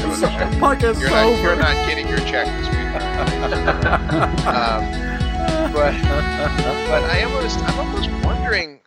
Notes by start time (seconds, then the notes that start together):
Already playing: A3 C#4 E4 G#4 E5 G#5 C#6
0.25 A1 D4, tambourine
0.39 E4, floor tom
0.52 A1 C#4, kick, tambourine
0.80 A1, kick, tambourine
0.94 floor tom
1.07 A1 E4 A4, snare, tambourine
1.35 A1 C#4, floor tom, tambourine
1.62 G#1 F#4 A4 G#5 B5, kick, floor tom
1.90 E4, tambourine
2.04 G#1 G#4, floor tom
2.17 F#4, snare, tambourine
2.45 G#1 E4 F#4, tambourine
2.59 floor tom
2.72 G#1 B3, kick, tambourine
3.00 G#1 F#4, tambourine
3.14 floor tom
3.27 G#1 E4 G#4, snare, tambourine
3.55 G#1 B3, floor tom, tambourine
3.82 G#1 G#3 F#4 C#6, kick, floor tom
4.10 E4, tambourine
4.24 G#1, floor tom
4.37 F#4, snare, tambourine
4.66 G#1 E4, tambourine
4.79 floor tom
4.93 G#1 B3, tambourine
5.20 G#1 F#4, kick, tambourine
5.35 floor tom
5.48 G#1 E4, snare, tambourine
5.76 G#1 B3, floor tom, tambourine
6.03 A1 A2 F#4 E5 A5, kick, floor tom
6.31 C#4, tambourine
6.44 A1, floor tom
6.58 F#4 A4, snare, tambourine
6.86 A1 C#4 B4, tambourine
7.00 floor tom
7.13 A1 F#3 A4, kick, tambourine
7.40 A1 E4 F#4, tambourine
7.55 floor tom
7.68 A1 C#4, snare, tambourine
7.96 A1 A3, floor tom, tambourine
8.23 B1 B2 F#4 D5 A5 B5, kick, floor tom
8.52 D4, tambourine